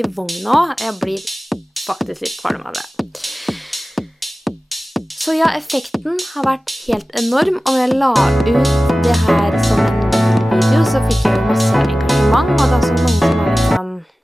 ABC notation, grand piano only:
X:1
M:4/4
L:1/16
Q:"Swing 16ths" 1/4=122
K:C#m
V:1 name="Grand piano"
z16 | z16 | z16 | z16 |
z2 [C,B,CEGB]3 [C,B,CEGc]3 [E,B,DEGB]2 z [E,B,DEGc]2 [A,,B,CEFc]2 [A,,B,CEFA]- | [A,,B,CEFA]2 [A,,B,CEFA]3 [A,,A,CEFB]3 [A,,A,CEFA]2 z [A,,A,CEFB]2 [A,,A,CEFc]2 [C,B,CEGB]- | [C,B,CEGB]2 [C,B,CEGB]3 [C,B,CEGc]3 [E,B,DEGB]2 z [E,B,DEGc]2 [A,,B,CEFc]2 [A,,B,CEFA] |]